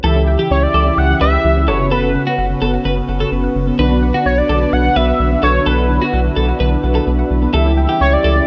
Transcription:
0.04 0.37 C#2 loud
0.04 1.67 C#3 medium
0.04 0.15 E3 medium
0.04 1.65 E4 medium
0.04 1.67 E4 medium
0.04 1.65 G4 medium
0.04 1.67 G4 medium
0.04 0.22 A4 loud
0.04 1.65 E5 medium
0.16 0.26 C#4 medium
0.27 0.38 G5 medium
0.39 0.50 E3 medium
0.39 0.57 G4 medium
0.51 0.67 C#2 loud
0.51 0.61 C#4 medium
0.51 0.64 C#5 loud
0.63 0.99 D5 loud
0.63 0.73 G5 medium
0.74 0.91 C#2 loud
0.74 0.85 E3 medium
0.74 0.83 A4 medium
0.86 0.97 C#4 medium
0.98 1.14 C#2 loud
0.98 1.21 F#5 loud
0.98 1.08 G5 loud
1.10 1.20 E3 medium
1.21 1.38 C#2 loud
1.21 1.32 C#4 medium
1.21 1.30 B4 medium
1.21 1.69 E5 loud
1.33 1.44 G5 medium
1.45 1.69 C#2 loud
1.45 1.55 E3 medium
1.56 1.67 C#4 medium
1.68 2.17 F#1 medium
1.68 7.50 B3 medium
1.68 3.77 C#4 medium
1.68 3.75 C#4 medium
1.68 5.62 F#4 medium
1.68 3.75 F#4 medium
1.68 1.77 A4 medium
1.68 3.75 B4 medium
1.68 1.91 C#5 loud
1.68 1.79 F#5 medium
1.80 1.90 C#3 medium
1.91 2.02 B3 loud
1.91 2.09 A4 medium
1.91 2.35 B4 medium
2.03 2.14 F#5 medium
2.15 2.26 C#3 medium
2.27 2.37 B3 medium
2.27 2.45 F#4 medium
2.38 2.55 F#1 loud
2.38 2.49 F#5 loud
2.50 2.61 C#3 medium
2.62 2.78 F#1 loud
2.62 2.72 B3 medium
2.62 2.71 A4 medium
2.74 2.84 F#5 medium
2.85 3.02 F#1 loud
2.85 2.96 C#3 medium
2.85 2.94 B4 medium
2.97 3.08 B3 medium
3.09 3.25 F#1 loud
3.09 3.19 F#5 medium
3.20 3.31 C#3 medium
3.20 3.29 A4 medium
3.32 3.48 F#1 loud
3.32 3.43 B3 medium
3.44 3.54 F#5 medium
3.56 3.72 F#1 loud
3.56 3.66 C#3 medium
3.67 3.78 B3 medium
3.79 4.12 B1 loud
3.79 3.90 D3 medium
3.79 7.50 D4 medium
3.79 7.50 F#4 medium
3.79 3.97 B4 loud
3.79 7.50 B4 loud
3.91 4.01 B3 medium
4.03 4.13 F#5 medium
4.14 4.25 D3 medium
4.14 4.32 F#4 medium
4.26 4.42 B1 loud
4.26 4.37 B3 medium
4.26 4.39 C#5 loud
4.38 4.74 D5 loud
4.38 4.48 F#5 medium
4.49 4.66 B1 medium
4.49 4.60 D3 medium
4.49 4.58 A4 medium
4.61 4.72 B3 medium
4.73 4.89 B1 loud
4.73 4.98 F#5 loud
4.73 4.83 F#5 loud
4.85 4.95 D3 medium
4.96 5.13 B1 loud
4.96 5.07 B3 medium
4.96 5.05 B4 medium
4.96 5.43 E5 loud
5.08 5.19 F#5 medium
5.20 5.36 B1 loud
5.20 5.30 D3 medium
5.31 5.42 B3 medium
5.43 5.59 B1 loud
5.43 5.52 A4 medium
5.43 5.68 C#5 loud
5.43 5.54 F#5 medium
5.55 5.65 D3 medium
5.66 5.99 B1 loud
5.66 5.77 B3 loud
5.66 8.46 E4 medium
5.66 5.84 A4 loud
5.66 6.14 B4 medium
5.78 5.89 F#5 medium
5.90 6.00 D3 medium
6.02 6.12 B3 medium
6.02 6.19 F#4 medium
6.13 6.30 B1 loud
6.13 6.24 F#5 loud
6.25 6.36 D3 medium
6.36 6.53 B1 loud
6.36 6.47 B3 medium
6.36 6.45 A4 medium
6.49 6.59 F#5 medium
6.60 6.77 B1 loud
6.60 6.71 D3 medium
6.60 6.69 B4 medium
6.72 6.83 B3 medium
6.84 7.00 B1 loud
6.84 6.94 F#5 medium
6.95 7.06 D3 medium
6.95 7.04 A4 medium
7.07 7.23 B1 loud
7.07 7.18 B3 medium
7.19 7.29 F#5 medium
7.31 7.47 B1 loud
7.31 7.41 D3 medium
7.42 7.53 B3 medium
7.54 7.87 C#2 loud
7.54 8.46 C#3 medium
7.54 7.65 E3 medium
7.54 8.46 G3 medium
7.54 8.46 E4 medium
7.54 8.46 G4 medium
7.54 7.72 A4 medium
7.54 8.46 E5 medium
7.66 7.76 C#4 medium
7.77 7.88 G5 medium
7.89 8.00 E3 medium
7.89 8.07 G4 medium
8.01 8.17 C#2 loud
8.01 8.11 C#4 loud
8.01 8.14 C#5 loud
8.12 8.46 D5 loud
8.12 8.23 G5 medium
8.24 8.41 C#2 loud
8.24 8.35 E3 medium
8.24 8.33 A4 medium
8.36 8.46 C#4 medium

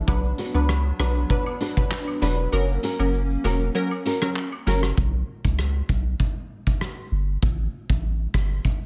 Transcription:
0.07 0.33 B1 loud
0.07 0.25 F#3 medium
0.07 4.94 F#3 medium
0.07 2.50 B3 medium
0.07 0.26 D4 medium
0.07 2.50 D4 medium
0.07 0.26 B4 loud
0.07 kick loud
0.07 high woodblock medium
0.07 shaker medium
0.24 shaker medium
0.38 0.52 D4 medium
0.38 0.52 F#4 medium
0.38 0.53 B4 medium
0.38 closed hi-hat medium
0.38 cabasa medium
0.38 shaker medium
0.54 0.92 C#2 loud
0.54 0.71 F#3 medium
0.54 0.71 D4 medium
0.54 0.71 B4 medium
0.54 high woodblock medium
0.54 shaker medium
0.69 cross-stick loud
0.69 shaker medium
0.85 shaker medium
0.99 1.25 B1 medium
0.99 1.17 F#3 medium
0.99 1.13 D4 medium
0.99 1.17 D4 medium
0.99 1.14 F#4 medium
0.99 1.18 B4 medium
0.99 1.14 B4 loud
0.99 cross-stick loud
0.99 closed hi-hat medium
0.99 cabasa medium
0.99 high woodblock medium
0.99 shaker medium
1.16 shaker medium
1.30 1.48 F#3 loud
1.30 1.48 D4 medium
1.30 1.48 B4 loud
1.30 kick medium
1.30 shaker medium
1.46 high woodblock medium
1.46 shaker medium
1.60 1.74 D4 medium
1.60 1.75 F#4 loud
1.60 1.75 B4 loud
1.60 closed hi-hat medium
1.60 cabasa medium
1.60 shaker medium
1.77 2.18 F#3 medium
1.77 2.19 D4 medium
1.77 2.19 B4 medium
1.77 kick loud
1.77 shaker medium
1.91 cross-stick loud
1.91 clap loud
1.91 shaker medium
2.08 high woodblock medium
2.08 shaker medium
2.22 2.48 E1 loud
2.22 2.50 F#3 medium
2.22 2.36 D4 medium
2.22 2.50 D4 medium
2.22 2.36 F#4 loud
2.22 2.50 B4 medium
2.22 2.37 B4 loud
2.22 closed hi-hat medium
2.22 cabasa medium
2.22 shaker medium
2.38 muted nylon-string guitar stroke soft
2.38 shaker medium
2.52 2.78 F#1 loud
2.52 2.95 F#3 medium
2.52 4.95 A#3 medium
2.52 2.96 C#4 medium
2.52 4.95 C#4 medium
2.52 2.96 A#4 loud
2.52 high woodblock medium
2.52 shaker medium
2.69 shaker medium
2.83 2.97 C#4 medium
2.83 2.97 F#4 medium
2.83 2.98 A#4 medium
2.83 closed hi-hat medium
2.83 cabasa medium
2.83 shaker medium
2.99 3.37 F#1 medium
2.99 3.15 F#3 medium
2.99 3.16 C#4 medium
2.99 3.16 A#4 medium
2.99 high woodblock medium
2.99 shaker medium
3.14 shaker medium
3.30 shaker medium
3.44 3.70 E1 medium
3.44 3.62 F#3 medium
3.44 3.58 C#4 medium
3.44 3.62 C#4 medium
3.44 3.59 F#4 loud
3.44 3.62 A#4 medium
3.44 3.59 A#4 loud
3.44 closed hi-hat medium
3.44 cabasa medium
3.44 high woodblock medium
3.44 shaker soft
3.61 shaker medium
3.75 3.93 F#3 loud
3.75 3.93 C#4 medium
3.75 3.93 A#4 loud
3.75 shaker medium
3.91 high woodblock medium
3.91 shaker medium
4.05 4.19 C#4 medium
4.05 4.20 F#4 medium
4.05 4.20 A#4 medium
4.05 closed hi-hat medium
4.05 cabasa medium
4.05 shaker medium
4.22 4.38 F#3 medium
4.22 4.38 C#4 medium
4.22 4.38 A#4 medium
4.22 cross-stick medium
4.22 shaker medium
4.36 clap medium
4.36 shaker medium
4.52 high woodblock medium
4.52 shaker medium
4.66 4.93 F#1 loud
4.66 4.85 F#3 medium
4.66 4.80 C#4 medium
4.66 4.85 C#4 medium
4.66 4.81 F#4 medium
4.66 4.85 A#4 medium
4.66 4.81 A#4 loud
4.66 closed hi-hat medium
4.66 cabasa medium
4.66 shaker medium
4.83 muted nylon-string guitar stroke soft
4.83 cross-stick medium
4.83 shaker medium
4.98 5.23 B1 loud
4.98 kick loud
5.45 5.82 C#2 medium
5.45 kick medium
5.59 cross-stick medium
5.89 6.15 B1 medium
5.89 kick medium
6.20 kick medium
6.67 kick medium
6.81 cross-stick loud
7.12 7.37 G1 loud
7.42 7.68 A1 loud
7.42 kick loud
7.90 8.27 A1 medium
7.90 kick medium
8.34 8.60 G1 medium
8.34 kick medium
8.34 cross-stick loud
8.65 kick medium

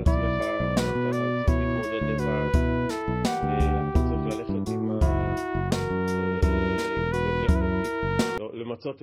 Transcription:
0.06 0.37 B1 medium
0.06 0.64 E4 medium
0.06 0.80 D5 medium
0.06 kick loud
0.06 closed hi-hat medium
0.42 closed hi-hat medium
0.60 0.90 B1 medium
0.77 1.34 F#4 medium
0.77 1.14 B4 medium
0.77 snare medium
0.77 closed hi-hat medium
0.95 1.40 B2 medium
1.12 1.50 D5 medium
1.12 closed hi-hat medium
1.47 1.78 B2 medium
1.47 2.05 E4 medium
1.47 2.21 C#5 medium
1.47 kick loud
1.47 closed hi-hat medium
1.83 closed hi-hat medium
2.01 2.46 D2 medium
2.18 2.48 F#4 medium
2.18 2.92 B4 medium
2.18 closed hi-hat medium
2.54 2.84 B2 medium
2.54 3.11 E4 medium
2.54 kick loud
2.54 closed hi-hat medium
2.89 3.27 A4 medium
2.89 snare soft
2.89 closed hi-hat medium
3.08 3.22 B1 medium
3.25 4.66 G4 medium
3.25 3.82 F#5 medium
3.25 snare loud
3.25 closed hi-hat medium
3.43 3.88 D2 medium
3.60 kick medium
3.60 closed hi-hat medium
3.95 4.11 B2 loud
3.95 4.52 E4 medium
3.95 kick loud
3.95 closed hi-hat medium
4.14 4.28 D2 medium
4.31 closed hi-hat medium
4.49 4.64 G2 medium
4.66 4.97 A2 medium
4.66 4.95 F#4 medium
4.66 closed hi-hat medium
5.01 5.32 F#1 medium
5.01 5.59 E4 medium
5.01 5.73 F#4 medium
5.01 kick loud
5.01 closed hi-hat medium
5.37 closed hi-hat medium
5.55 5.85 F#1 medium
5.72 6.29 F#4 medium
5.72 6.42 A#4 medium
5.72 snare loud
5.72 closed hi-hat medium
5.90 6.35 F#2 medium
6.07 closed hi-hat medium
6.42 6.73 F#2 medium
6.42 7.00 E4 medium
6.42 7.14 A#4 loud
6.42 kick loud
6.42 closed hi-hat medium
6.78 snare soft
6.78 closed hi-hat medium
6.97 7.42 E1 medium
7.12 7.42 F#4 medium
7.12 7.48 B4 loud
7.12 closed hi-hat medium
7.47 7.79 F#2 medium
7.47 8.06 E4 medium
7.47 7.57 A#4 medium
7.47 kick loud
7.47 closed hi-hat medium
7.56 7.63 B4 medium
7.61 8.38 A#4 loud
7.84 closed hi-hat medium
8.03 8.17 F#1 medium
8.19 8.38 F#4 medium
8.19 snare loud
8.19 closed hi-hat medium

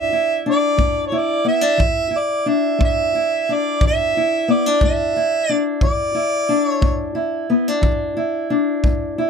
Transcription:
0.00 0.38 E3 medium
0.00 0.46 D4 medium
0.00 0.12 E4 soft
0.00 0.43 E5 loud
0.12 1.12 E4 medium
0.46 1.44 D4 medium
0.46 1.03 D5 medium
0.77 1.38 G#3 medium
0.77 kick medium
1.07 1.19 C#5 medium
1.12 2.10 E4 medium
1.17 1.47 D5 medium
1.45 1.61 B3 medium
1.45 2.19 E5 loud
1.61 1.79 D4 soft
1.78 2.39 E3 medium
1.78 kick medium
2.10 3.15 E4 medium
2.18 2.50 D5 medium
2.46 3.49 D4 medium
2.46 2.81 E5 medium
2.79 3.40 G#3 medium
2.79 kick medium
2.85 3.55 E5 loud
3.15 4.17 E4 medium
3.49 4.48 D4 soft
3.53 3.84 D5 medium
3.81 4.42 E3 medium
3.81 kick medium
3.87 4.53 E5 loud
4.17 5.16 E4 soft
4.48 4.66 B3 medium
4.48 4.83 D5 medium
4.66 5.48 D4 soft
4.81 5.43 G#3 medium
4.81 5.51 E5 medium
4.81 kick medium
5.16 6.14 E4 medium
5.49 5.84 D4 medium
5.49 5.66 D5 medium
5.81 6.42 E3 medium
5.81 6.68 D5 medium
5.81 kick medium
6.15 7.14 E4 medium
6.49 7.49 D4 medium
6.68 7.13 C#5 medium
6.81 7.42 G#3 medium
6.81 kick medium
7.15 8.16 E4 medium
7.50 7.68 B3 medium
7.68 8.49 D4 soft
7.81 8.43 E3 medium
7.81 kick medium
8.17 9.18 E4 medium
8.50 9.29 D4 medium
8.84 9.29 G#3 medium
8.84 kick medium
9.18 9.29 E4 medium

